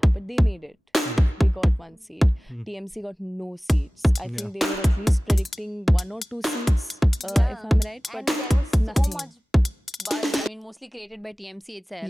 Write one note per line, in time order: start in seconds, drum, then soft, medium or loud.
0.03 kick loud
0.38 kick loud
0.95 snare loud
0.95 clap loud
1.18 kick medium
1.41 kick medium
1.63 kick medium
2.21 kick loud
3.70 kick loud
3.70 closed hi-hat medium
4.05 kick loud
4.15 closed hi-hat medium
4.38 closed hi-hat medium
4.61 snare loud
4.61 clap medium
4.61 closed hi-hat medium
4.84 kick medium
4.84 closed hi-hat medium
5.07 kick medium
5.07 closed hi-hat medium
5.30 kick medium
5.30 closed hi-hat medium
5.38 closed hi-hat medium
5.45 closed hi-hat soft
5.53 closed hi-hat medium
5.88 kick loud
5.99 closed hi-hat medium
6.22 closed hi-hat medium
6.44 snare loud
6.44 clap medium
6.44 closed hi-hat medium
6.67 kick medium
6.67 closed hi-hat medium
6.90 closed hi-hat medium
7.02 kick medium
7.13 closed hi-hat medium
7.13 open hi-hat medium
7.21 closed hi-hat medium
7.28 closed hi-hat soft
7.36 kick loud
7.36 closed hi-hat medium
7.71 kick medium
7.82 closed hi-hat medium
8.05 closed hi-hat medium
8.28 snare loud
8.28 clap loud
8.28 closed hi-hat medium
8.51 kick medium
8.51 closed hi-hat medium
8.73 kick medium
8.73 closed hi-hat medium
8.96 kick medium
8.96 closed hi-hat medium
9.04 closed hi-hat medium
9.12 closed hi-hat soft
9.19 closed hi-hat medium
9.54 kick loud
9.65 closed hi-hat medium
9.88 closed hi-hat soft
9.94 closed hi-hat medium
10.00 closed hi-hat medium
10.05 closed hi-hat medium
10.11 snare medium
10.11 closed hi-hat medium
10.23 snare medium
10.34 snare medium
10.34 closed hi-hat medium